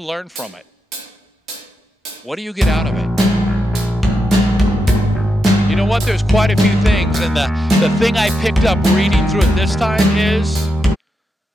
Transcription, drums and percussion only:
0.36 closed hi-hat medium
0.92 closed hi-hat medium
1.48 closed hi-hat soft
2.05 closed hi-hat soft
2.61 kick medium
2.61 closed hi-hat medium
3.18 snare loud
3.18 closed hi-hat medium
3.75 closed hi-hat medium
4.03 kick medium
4.31 snare medium
4.31 closed hi-hat medium
4.60 kick medium
4.87 kick medium
4.87 closed hi-hat medium
5.44 snare medium
5.44 closed hi-hat medium
6.00 closed hi-hat soft
6.29 kick medium
6.58 snare medium
6.58 closed hi-hat soft
6.86 kick medium
7.14 closed hi-hat soft
7.70 snare loud
7.70 closed hi-hat medium
8.27 closed hi-hat medium
8.56 kick medium
8.84 snare medium
8.84 closed hi-hat medium
9.13 kick medium
9.41 kick medium
9.41 closed hi-hat medium
9.98 snare loud
9.98 closed hi-hat medium
10.55 closed hi-hat soft
10.84 kick medium

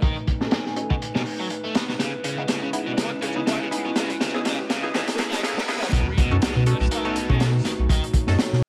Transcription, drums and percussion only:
0.02 kick loud
0.02 closed hi-hat medium
0.16 closed hi-hat soft
0.27 kick medium
0.27 closed hi-hat medium
0.41 snare soft
0.51 snare loud
0.51 closed hi-hat medium
0.66 snare soft
0.76 closed hi-hat medium
0.90 kick loud
1.02 closed hi-hat medium
1.15 snare soft
1.26 open hi-hat medium
1.50 closed hi-hat medium
1.75 snare loud
1.75 closed hi-hat medium
1.89 snare soft
1.99 snare soft
1.99 closed hi-hat medium
2.24 closed hi-hat medium
2.48 snare medium
2.48 closed hi-hat medium
2.73 closed hi-hat medium
2.98 snare medium
2.98 closed hi-hat medium
3.22 closed hi-hat medium
3.47 snare medium
3.47 closed hi-hat medium
3.72 closed hi-hat medium
3.96 snare medium
3.96 closed hi-hat medium
4.10 closed hi-hat soft
4.21 snare medium
4.21 closed hi-hat medium
4.45 snare medium
4.45 closed hi-hat medium
4.70 snare medium
4.70 closed hi-hat medium
4.94 snare medium
4.94 closed hi-hat medium
5.07 snare medium
5.07 closed hi-hat medium
5.18 snare loud
5.18 closed hi-hat medium
5.33 snare medium
5.33 closed hi-hat medium
5.43 snare loud
5.43 closed hi-hat medium
5.58 snare loud
5.68 snare loud
5.68 closed hi-hat medium
5.82 snare loud
5.92 kick loud
5.92 closed hi-hat loud
6.18 kick loud
6.18 closed hi-hat medium
6.42 snare loud
6.42 closed hi-hat loud
6.66 closed hi-hat medium
6.91 closed hi-hat medium
7.16 closed hi-hat medium
7.30 kick loud
7.40 snare loud
7.40 closed hi-hat medium
7.65 snare soft
7.65 closed hi-hat medium
7.89 kick loud
7.89 closed hi-hat medium
8.04 closed hi-hat soft
8.14 kick loud
8.14 closed hi-hat medium
8.27 snare soft
8.39 snare loud
8.39 closed hi-hat medium
8.53 snare soft

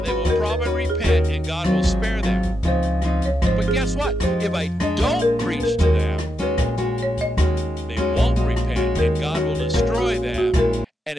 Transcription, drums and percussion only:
0.05 kick soft
0.05 closed hi-hat soft
0.25 kick medium
0.25 cross-stick medium
0.25 closed hi-hat medium
0.46 closed hi-hat soft
0.65 closed hi-hat soft
0.85 kick soft
0.85 closed hi-hat soft
1.04 kick medium
1.04 cross-stick medium
1.04 closed hi-hat medium
1.24 closed hi-hat soft
1.44 closed hi-hat soft
1.64 kick soft
1.64 cross-stick medium
1.64 closed hi-hat soft
1.84 kick medium
1.84 closed hi-hat soft
2.03 closed hi-hat soft
2.23 cross-stick medium
2.23 closed hi-hat soft
2.43 kick soft
2.43 closed hi-hat soft
2.63 kick medium
2.63 closed hi-hat soft
2.83 closed hi-hat soft
3.02 cross-stick soft
3.02 closed hi-hat soft
3.22 kick soft
3.22 closed hi-hat soft
3.42 kick soft
3.42 cross-stick medium
3.42 closed hi-hat medium
3.62 closed hi-hat soft
3.81 closed hi-hat soft
4.01 kick soft
4.01 closed hi-hat soft
4.20 kick medium
4.20 cross-stick medium
4.20 closed hi-hat medium
4.40 closed hi-hat soft
4.60 closed hi-hat soft
4.80 kick soft
4.80 cross-stick medium
4.80 closed hi-hat soft
5.00 kick medium
5.00 closed hi-hat soft
5.19 closed hi-hat soft
5.39 cross-stick medium
5.39 closed hi-hat soft
5.59 kick soft
5.59 closed hi-hat soft
5.79 kick medium
5.79 closed hi-hat medium
5.99 closed hi-hat soft
6.18 cross-stick medium
6.18 closed hi-hat soft
6.38 kick soft
6.38 closed hi-hat soft
6.58 kick medium
6.58 cross-stick medium
6.58 closed hi-hat medium
6.78 closed hi-hat soft
6.98 closed hi-hat soft
7.17 kick soft
7.17 closed hi-hat soft
7.37 kick medium
7.37 cross-stick medium
7.37 closed hi-hat medium
7.57 closed hi-hat soft
7.77 closed hi-hat soft
7.97 kick soft
7.97 cross-stick soft
7.97 closed hi-hat soft
8.16 kick soft
8.16 closed hi-hat soft
8.36 closed hi-hat soft
8.56 cross-stick medium
8.56 closed hi-hat soft
8.76 kick soft
8.76 closed hi-hat soft
8.95 kick medium
8.95 closed hi-hat medium
9.15 closed hi-hat soft
9.35 cross-stick medium
9.35 closed hi-hat soft
9.55 kick soft
9.55 closed hi-hat soft
9.74 kick medium
9.74 cross-stick medium
9.74 closed hi-hat soft
9.94 closed hi-hat soft
10.14 closed hi-hat soft
10.34 kick soft
10.34 closed hi-hat soft
10.54 kick medium
10.54 cross-stick medium
10.54 closed hi-hat medium
10.73 closed hi-hat soft

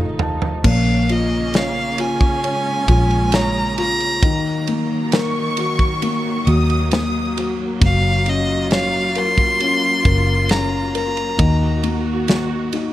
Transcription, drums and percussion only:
0.19 floor tom medium
0.42 floor tom medium
0.64 kick loud
0.64 crash loud
1.09 ride medium
1.54 snare loud
1.54 ride medium
1.98 ride medium
2.21 kick medium
2.44 ride medium
2.88 kick loud
2.88 ride medium
3.11 ride soft
3.32 snare loud
3.32 ride medium
3.78 ride medium
4.00 ride soft
4.22 kick loud
4.22 ride medium
4.67 ride medium
5.12 snare loud
5.12 ride medium
5.57 ride medium
5.79 kick medium
6.02 ride medium
6.47 ride medium
6.70 ride soft
6.91 snare loud
6.91 ride medium
7.37 ride medium
7.81 kick loud
7.81 ride medium
8.26 ride medium
8.71 snare loud
8.71 ride medium
9.15 ride medium
9.38 kick medium
9.60 ride medium
10.05 kick loud
10.05 ride medium
10.49 snare loud
10.49 ride medium
10.95 ride medium
11.17 ride soft
11.39 kick loud
11.39 ride medium
11.83 ride medium
12.28 snare loud
12.28 ride medium
12.73 ride medium

